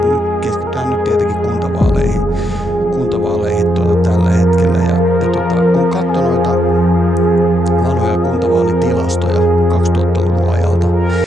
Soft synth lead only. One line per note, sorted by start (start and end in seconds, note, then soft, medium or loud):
0.00 0.66 G#4 loud
0.67 0.77 A#4 medium
0.75 1.82 G#4 medium
1.83 3.95 G#4 medium
3.94 5.01 A#4 loud
5.01 6.10 A#4 loud
6.08 8.24 G#4 medium
8.23 9.31 A#4 medium
9.30 10.11 G#4 medium
10.92 11.24 A#4 medium